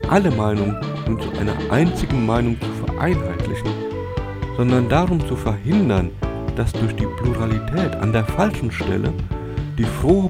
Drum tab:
CC |----------------|x---------------|----------------|----------------|
RD |----------------|--x-xxxxx-x-x-x-|x-x-x-xxx-x-x-x-|x-x-xxx-x-x-x-x-|
HH |----------------|----------------|----------------|----------------|
SD |ooo-o-oo-ooooooo|----o-----o-oo--|----o-------o---|----o-----o-o---|
BD |o-------o-------|o-o---o-o-o-----|o-o---ooo-o---o-|o-o---o-o-o-----|

CC |----------------|
RD |x-x-xxxxx-x-x-x-|
HH |--------------o-|
SD |----o-----o-oo--|
BD |o-o---ooo-o---o-|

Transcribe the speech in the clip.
alle Meinungen nun zu einer einzigen Meinung zu vereinheitlichen, sondern darum zu verhindern, dass durch die Pluralität an der falschen Stelle die frohe